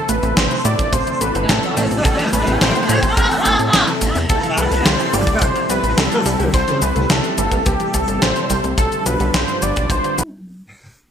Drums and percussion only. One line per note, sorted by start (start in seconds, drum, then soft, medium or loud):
0.09 closed hi-hat medium
0.09 shaker medium
0.23 closed hi-hat soft
0.23 shaker soft
0.37 snare loud
0.37 closed hi-hat loud
0.37 shaker soft
0.51 closed hi-hat soft
0.51 shaker soft
0.65 closed hi-hat medium
0.65 shaker medium
0.79 kick loud
0.79 closed hi-hat soft
0.79 shaker soft
0.93 kick loud
0.93 closed hi-hat medium
0.93 shaker soft
1.07 closed hi-hat soft
1.07 shaker soft
1.21 closed hi-hat medium
1.21 shaker medium
1.35 closed hi-hat soft
1.35 shaker soft
1.49 snare loud
1.49 closed hi-hat loud
1.49 shaker soft
1.63 closed hi-hat soft
1.63 shaker soft
1.77 open hi-hat medium
1.77 shaker medium
1.91 closed hi-hat soft
1.91 shaker soft
2.05 kick loud
2.05 closed hi-hat medium
2.05 shaker soft
2.19 snare soft
2.19 closed hi-hat soft
2.19 shaker soft
2.33 closed hi-hat medium
2.33 shaker medium
2.47 closed hi-hat soft
2.47 shaker soft
2.61 snare loud
2.61 closed hi-hat medium
2.61 shaker soft
2.75 closed hi-hat soft
2.75 shaker soft
2.89 closed hi-hat medium
2.89 shaker medium
3.03 kick loud
3.03 closed hi-hat soft
3.03 shaker soft
3.17 kick loud
3.17 closed hi-hat medium
3.17 shaker soft
3.31 closed hi-hat soft
3.31 shaker soft
3.45 kick medium
3.45 closed hi-hat medium
3.45 shaker medium
3.59 closed hi-hat soft
3.59 shaker soft
3.73 snare loud
3.73 closed hi-hat medium
3.73 shaker soft
3.87 closed hi-hat soft
3.87 shaker soft
4.01 kick medium
4.01 open hi-hat medium
4.01 shaker medium
4.15 closed hi-hat soft
4.15 shaker soft
4.29 kick loud
4.29 closed hi-hat medium
4.29 shaker soft
4.43 closed hi-hat soft
4.43 shaker soft
4.58 closed hi-hat medium
4.58 shaker medium
4.72 closed hi-hat soft
4.72 shaker soft
4.86 snare loud
4.86 closed hi-hat medium
4.86 shaker soft
5.00 closed hi-hat soft
5.00 shaker soft
5.14 closed hi-hat medium
5.14 shaker medium
5.27 kick loud
5.27 closed hi-hat soft
5.27 shaker soft
5.42 kick loud
5.42 closed hi-hat medium
5.42 shaker soft
5.56 closed hi-hat soft
5.56 shaker soft
5.70 closed hi-hat medium
5.70 shaker medium
5.84 closed hi-hat soft
5.84 shaker soft
5.98 snare loud
5.98 closed hi-hat medium
5.98 shaker soft
6.12 closed hi-hat soft
6.12 shaker soft
6.26 open hi-hat medium
6.26 shaker medium
6.40 closed hi-hat soft
6.40 shaker soft
6.54 kick loud
6.54 closed hi-hat medium
6.54 shaker soft
6.68 snare soft
6.68 closed hi-hat soft
6.68 shaker soft
6.82 closed hi-hat medium
6.82 shaker medium
6.96 closed hi-hat soft
6.96 shaker soft
7.10 snare loud
7.10 closed hi-hat medium
7.10 shaker soft
7.24 closed hi-hat soft
7.24 shaker soft
7.38 closed hi-hat medium
7.38 shaker medium
7.52 kick loud
7.52 closed hi-hat soft
7.52 shaker soft
7.66 kick loud
7.66 closed hi-hat medium
7.66 shaker soft
7.80 closed hi-hat soft
7.80 shaker soft
7.94 kick medium
7.94 closed hi-hat medium
7.94 shaker medium
8.08 closed hi-hat soft
8.08 shaker soft
8.22 snare loud
8.22 closed hi-hat medium
8.22 shaker soft
8.36 closed hi-hat soft
8.36 shaker soft
8.50 kick medium
8.50 open hi-hat medium
8.50 shaker medium
8.64 closed hi-hat soft
8.64 shaker soft
8.78 kick loud
8.78 closed hi-hat medium
8.78 shaker soft
8.92 closed hi-hat soft
8.92 shaker soft
9.06 closed hi-hat medium
9.06 shaker medium
9.20 closed hi-hat soft
9.20 shaker soft
9.34 snare loud
9.34 closed hi-hat medium
9.34 shaker soft
9.48 closed hi-hat soft
9.48 shaker soft
9.62 closed hi-hat medium
9.62 shaker medium
9.76 kick loud
9.76 closed hi-hat soft
9.76 shaker soft
9.90 kick loud
9.90 closed hi-hat medium
9.90 shaker soft
10.04 closed hi-hat soft
10.04 shaker soft
10.18 closed hi-hat medium
10.18 shaker medium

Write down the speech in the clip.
Bodensee, na was ist denn? Na, Neusee. Danke. Was für ein Sportverstand. Aber der Zicksee ist gleich daneben. Ja, eben.